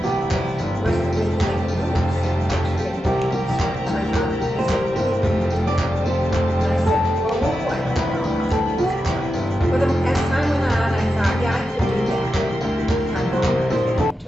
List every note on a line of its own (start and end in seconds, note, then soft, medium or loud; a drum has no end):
0.00 5.19 C4 medium
0.00 0.84 E4 medium
0.00 0.88 G4 medium
0.00 0.84 G5 medium
0.00 0.83 B5 medium
0.00 tambourine medium
0.04 0.55 C2 medium
0.04 0.30 E3 medium
0.04 0.30 G3 medium
0.04 0.31 B3 medium
0.04 0.31 E4 medium
0.04 shaker medium
0.21 shaker medium
0.30 0.58 C3 medium
0.30 0.57 E3 medium
0.30 0.59 G3 medium
0.30 0.59 B3 medium
0.30 0.59 E4 medium
0.30 kick loud
0.30 clap loud
0.30 shaker medium
0.48 shaker soft
0.58 0.84 G1 loud
0.58 0.75 E3 medium
0.58 0.76 G3 medium
0.58 0.76 B3 medium
0.58 tambourine medium
0.58 shaker medium
0.63 0.74 E4 medium
0.75 0.87 B3 soft
0.75 0.86 E4 soft
0.75 shaker medium
0.79 0.87 G3 soft
0.85 1.91 F1 medium
0.85 1.12 F3 medium
0.85 1.14 A3 medium
0.85 1.15 C4 medium
0.85 3.02 F4 medium
0.85 1.37 F4 medium
0.85 13.93 G5 medium
0.85 3.02 A5 medium
0.85 kick loud
0.85 shaker medium
0.89 1.15 G4 medium
1.03 shaker medium
1.13 1.30 F3 medium
1.13 1.31 A3 medium
1.13 1.31 C4 medium
1.13 tambourine medium
1.17 1.28 G4 medium
1.30 1.41 A3 soft
1.30 1.42 C4 medium
1.30 1.41 G4 medium
1.30 shaker soft
1.40 1.57 F3 medium
1.40 1.58 A3 medium
1.40 1.58 C4 medium
1.40 2.74 G4 medium
1.40 1.57 G4 medium
1.40 kick loud
1.40 clap loud
1.40 shaker medium
1.57 1.69 C4 medium
1.57 1.69 G4 medium
1.57 shaker soft
1.61 1.69 A3 soft
1.68 1.85 F3 medium
1.68 1.85 A3 medium
1.68 1.86 C4 medium
1.68 1.83 G4 medium
1.68 tambourine medium
1.84 2.14 A3 soft
1.84 2.12 C4 medium
1.84 2.11 G4 medium
1.84 shaker soft
1.95 2.73 F1 loud
1.95 kick loud
1.95 clap medium
1.95 shaker medium
2.12 2.22 A3 soft
2.12 2.24 C4 medium
2.12 2.23 G4 medium
2.12 shaker soft
2.22 2.48 F3 medium
2.22 2.49 A3 medium
2.22 2.49 C4 medium
2.22 2.50 G4 medium
2.22 tambourine medium
2.22 shaker medium
2.40 shaker medium
2.49 2.75 F3 medium
2.49 2.76 A3 loud
2.49 2.77 C4 medium
2.49 2.78 G4 loud
2.49 kick loud
2.49 clap medium
2.49 shaker medium
2.67 shaker soft
2.76 3.04 F3 medium
2.76 3.05 A3 medium
2.76 3.05 C4 medium
2.76 3.05 G4 medium
2.76 tambourine medium
2.76 shaker medium
2.94 shaker medium
3.04 3.45 C2 loud
3.04 3.32 C3 medium
3.04 3.29 G3 medium
3.04 3.31 A#3 medium
3.04 5.21 E4 medium
3.04 3.32 E4 medium
3.04 3.33 G4 medium
3.04 3.31 G4 loud
3.04 5.21 A#5 medium
3.04 kick loud
3.04 shaker medium
3.21 shaker medium
3.30 3.48 G3 medium
3.30 3.48 A#3 medium
3.30 3.49 E4 medium
3.30 3.83 G4 loud
3.30 3.47 G4 medium
3.30 tambourine medium
3.48 3.84 C2 loud
3.48 3.59 A#3 medium
3.48 3.59 E4 medium
3.48 3.59 G4 medium
3.48 shaker soft
3.59 3.75 C3 medium
3.59 3.76 G3 medium
3.59 3.76 A#3 medium
3.59 3.76 E4 medium
3.59 3.74 G4 medium
3.59 kick loud
3.59 clap loud
3.59 shaker medium
3.76 3.87 A#3 soft
3.76 3.87 E4 soft
3.76 3.87 G4 medium
3.76 shaker soft
3.86 4.37 D2 medium
3.86 4.03 G3 medium
3.86 4.04 A#3 medium
3.86 4.04 E4 medium
3.86 4.01 G4 medium
3.86 tambourine medium
4.02 4.31 E4 medium
4.02 4.29 G4 medium
4.02 shaker soft
4.06 4.32 A#3 medium
4.14 4.56 A#4 loud
4.14 kick loud
4.14 clap medium
4.14 shaker medium
4.31 4.40 A#3 soft
4.31 4.41 E4 medium
4.31 4.41 G4 medium
4.31 shaker soft
4.40 4.92 C2 medium
4.40 4.67 G3 medium
4.40 4.68 A#3 medium
4.40 4.68 E4 medium
4.40 4.68 G4 medium
4.40 tambourine medium
4.40 shaker medium
4.59 4.95 C5 loud
4.59 shaker medium
4.67 4.95 C3 medium
4.67 4.94 G3 medium
4.67 4.95 A#3 medium
4.67 4.96 E4 medium
4.67 4.96 G4 medium
4.67 kick loud
4.67 clap loud
4.67 shaker medium
4.86 shaker soft
4.96 5.21 G1 medium
4.96 5.22 G3 medium
4.96 5.23 A#3 medium
4.96 5.23 E4 medium
4.96 5.24 G4 medium
4.96 5.67 C5 loud
4.96 tambourine medium
4.96 shaker soft
5.13 shaker medium
5.22 6.29 F1 loud
5.22 5.49 F3 medium
5.22 5.51 A3 medium
5.22 9.56 C4 medium
5.22 5.51 C4 medium
5.22 7.40 F4 medium
5.22 5.51 G4 medium
5.22 7.39 A5 medium
5.22 kick loud
5.22 shaker medium
5.40 shaker medium
5.50 5.67 F3 medium
5.50 5.68 A3 medium
5.50 5.68 C4 medium
5.50 5.65 G4 medium
5.50 tambourine medium
5.67 5.77 A3 medium
5.67 5.78 C4 medium
5.67 5.78 G4 medium
5.67 6.06 D5 loud
5.67 shaker medium
5.77 5.94 F3 medium
5.77 5.95 A3 medium
5.77 5.95 C4 medium
5.77 5.93 G4 loud
5.77 kick loud
5.77 clap loud
5.77 shaker medium
5.94 6.05 A3 soft
5.94 6.06 C4 medium
5.94 6.05 G4 medium
5.94 shaker soft
6.04 6.21 F3 medium
6.04 6.22 A3 medium
6.04 6.22 C4 medium
6.04 6.20 G4 medium
6.04 6.30 C5 loud
6.04 tambourine medium
6.21 6.50 A3 soft
6.21 6.49 C4 medium
6.21 6.47 G4 medium
6.21 shaker soft
6.32 7.11 F1 loud
6.32 6.83 C5 loud
6.32 kick loud
6.32 clap medium
6.32 shaker medium
6.48 6.59 A3 soft
6.48 6.60 C4 medium
6.48 6.60 G4 medium
6.48 shaker medium
6.59 6.85 F3 medium
6.59 6.86 A3 medium
6.59 6.87 C4 medium
6.59 6.88 G4 medium
6.59 tambourine medium
6.59 shaker medium
6.77 shaker medium
6.86 7.13 F3 medium
6.86 7.15 A3 medium
6.86 7.15 C4 medium
6.86 7.16 G4 medium
6.86 7.27 A4 loud
6.86 kick loud
6.86 shaker medium
7.04 snare medium
7.04 shaker soft
7.15 7.42 F3 medium
7.15 7.43 A3 medium
7.15 7.43 C4 medium
7.15 7.44 G4 medium
7.15 shaker medium
7.31 snare medium
7.31 shaker medium
7.41 7.82 C2 loud
7.41 7.69 C3 medium
7.41 7.68 E3 medium
7.41 7.69 G3 medium
7.41 7.70 B3 medium
7.41 7.98 E4 loud
7.41 9.59 E4 medium
7.41 7.70 E4 medium
7.41 9.59 B5 medium
7.41 kick medium
7.41 crash medium
7.41 shaker medium
7.60 shaker medium
7.69 7.86 E3 medium
7.69 7.86 G3 medium
7.69 7.86 B3 medium
7.69 tambourine medium
7.73 7.84 E4 medium
7.85 8.21 C2 medium
7.85 7.95 G3 soft
7.85 7.96 B3 medium
7.85 7.96 E4 medium
7.85 shaker soft
7.96 8.13 C3 medium
7.96 8.13 E3 medium
7.96 8.13 G3 medium
7.96 8.13 B3 medium
7.96 8.11 E4 medium
7.96 8.47 B4 loud
7.96 kick loud
7.96 clap loud
7.96 shaker medium
8.12 8.24 G3 soft
8.12 8.25 B3 medium
8.12 8.24 E4 medium
8.12 shaker soft
8.23 8.75 D2 medium
8.23 8.40 E3 medium
8.23 8.41 G3 medium
8.23 8.40 B3 medium
8.23 8.38 E4 medium
8.23 tambourine medium
8.39 8.68 G3 soft
8.39 8.67 B3 soft
8.39 8.65 E4 medium
8.39 shaker soft
8.51 8.77 A4 medium
8.51 kick loud
8.51 clap medium
8.51 shaker medium
8.66 8.79 G3 soft
8.66 8.79 B3 soft
8.66 8.78 E4 medium
8.66 shaker soft
8.78 9.30 C2 loud
8.78 9.06 E3 medium
8.78 9.07 G3 medium
8.78 9.07 B3 medium
8.78 9.63 G4 medium
8.78 tambourine medium
8.78 shaker medium
8.82 9.08 E4 medium
8.97 shaker medium
9.05 9.34 C3 medium
9.05 9.32 E3 medium
9.05 9.34 G3 medium
9.05 9.34 B3 medium
9.05 9.35 E4 medium
9.05 kick loud
9.05 clap loud
9.05 shaker medium
9.23 shaker soft
9.33 9.59 G1 loud
9.33 9.50 E3 medium
9.33 9.51 G3 medium
9.33 9.49 B3 medium
9.33 9.48 E4 medium
9.33 tambourine medium
9.33 shaker soft
9.49 9.61 G3 soft
9.49 9.61 B3 soft
9.49 9.60 E4 soft
9.49 shaker medium
9.60 10.66 F1 loud
9.60 9.87 F3 medium
9.60 9.88 A3 medium
9.60 9.89 C4 medium
9.60 11.77 F4 medium
9.60 10.12 F4 loud
9.60 9.89 G4 medium
9.60 11.77 A4 medium
9.60 14.11 C6 medium
9.60 kick loud
9.60 shaker medium
9.79 shaker medium
9.88 10.04 F3 medium
9.88 10.05 A3 medium
9.88 10.05 C4 medium
9.88 10.02 G4 medium
9.88 tambourine medium
10.04 10.16 C4 soft
10.04 10.15 G4 medium
10.04 shaker medium
10.08 10.16 A3 soft
10.15 10.32 F3 medium
10.15 10.33 A3 medium
10.15 10.33 C4 medium
10.15 11.48 G4 medium
10.15 10.31 G4 loud
10.15 kick loud
10.15 clap loud
10.15 shaker medium
10.32 10.43 A3 soft
10.32 10.44 C4 soft
10.32 10.43 G4 medium
10.32 shaker soft
10.42 10.59 F3 medium
10.42 10.60 A3 medium
10.42 10.60 C4 medium
10.42 10.57 G4 medium
10.42 tambourine medium
10.59 10.88 A3 medium
10.59 10.87 C4 medium
10.59 10.86 G4 medium
10.59 shaker soft
10.70 11.48 F1 loud
10.70 kick loud
10.70 clap medium
10.70 shaker medium
10.87 10.98 A3 medium
10.87 10.98 C4 medium
10.87 10.98 G4 medium
10.87 shaker soft
10.97 11.24 F3 medium
10.97 11.25 A3 medium
10.97 11.25 C4 medium
10.97 11.26 G4 medium
10.97 tambourine medium
10.97 shaker medium
11.17 shaker medium
11.25 11.49 F3 medium
11.25 11.51 A3 medium
11.25 11.52 C4 loud
11.25 11.53 G4 loud
11.25 kick loud
11.25 clap loud
11.25 shaker medium
11.42 shaker soft
11.51 11.68 F3 medium
11.51 11.68 A3 medium
11.51 11.69 C4 medium
11.51 11.67 G4 medium
11.51 tambourine medium
11.51 shaker soft
11.68 11.81 A3 soft
11.68 11.80 C4 soft
11.68 11.79 G4 soft
11.68 shaker medium
11.78 12.19 C2 loud
11.78 12.07 C3 medium
11.78 12.05 G3 medium
11.78 12.06 A#3 medium
11.78 14.11 E4 medium
11.78 12.07 E4 medium
11.78 11.88 G4 medium
11.78 13.95 A#4 medium
11.78 kick loud
11.78 shaker medium
11.83 12.09 G4 medium
11.96 shaker medium
12.06 12.23 G3 medium
12.06 12.23 A#3 medium
12.06 12.23 E4 medium
12.06 12.90 G4 medium
12.06 12.21 G4 medium
12.06 tambourine medium
12.23 12.61 C2 medium
12.23 12.33 A#3 soft
12.23 12.33 E4 medium
12.23 12.34 G4 medium
12.23 shaker soft
12.33 12.50 C3 medium
12.33 12.50 G3 medium
12.33 12.51 A#3 medium
12.33 12.50 E4 medium
12.33 12.48 G4 medium
12.33 kick loud
12.33 clap loud
12.33 shaker medium
12.49 12.61 A#3 soft
12.49 12.62 E4 soft
12.49 12.61 G4 medium
12.49 shaker soft
12.61 13.12 D2 medium
12.61 12.78 G3 medium
12.61 12.78 A#3 medium
12.61 12.79 E4 medium
12.61 12.77 G4 medium
12.61 tambourine medium
12.78 13.07 A#3 soft
12.78 13.06 E4 medium
12.78 13.04 G4 medium
12.78 shaker soft
12.88 13.32 A#4 loud
12.88 kick loud
12.88 clap medium
12.88 shaker medium
13.05 13.16 A#3 soft
13.05 13.17 E4 medium
13.05 13.16 G4 medium
13.05 shaker medium
13.15 13.66 C2 loud
13.15 13.42 G3 medium
13.15 13.43 A#3 medium
13.15 13.44 E4 medium
13.15 13.44 G4 medium
13.15 tambourine medium
13.15 shaker medium
13.33 13.68 C5 loud
13.33 shaker medium
13.43 13.70 C3 medium
13.43 13.68 G3 medium
13.43 13.70 A#3 medium
13.43 13.70 E4 medium
13.43 13.72 G4 medium
13.43 kick loud
13.43 clap loud
13.43 shaker medium
13.61 shaker soft
13.69 13.96 A#1 loud
13.69 13.97 G3 medium
13.69 13.98 A#3 medium
13.69 13.98 E4 medium
13.69 13.98 G4 medium
13.69 13.97 C5 loud
13.69 tambourine medium
13.69 shaker soft
13.87 shaker medium
13.97 14.11 C2 loud
13.97 14.11 C3 medium
13.97 14.11 E3 medium
13.97 14.11 G3 medium
13.97 14.11 D4 medium
13.97 14.11 G4 medium
13.97 14.11 A4 loud
13.97 14.11 D5 medium
13.97 14.11 G5 medium
13.97 kick loud
13.97 shaker medium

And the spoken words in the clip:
County, wasn't making any moves, and folks were getting kind of concerned. So I thought, they said, maybe you could do that. And I said, oh, I don't know. I'll think it's a thought. Well, the, as time went on, I thought, yeah, I could do that, not knowing what I was getting into.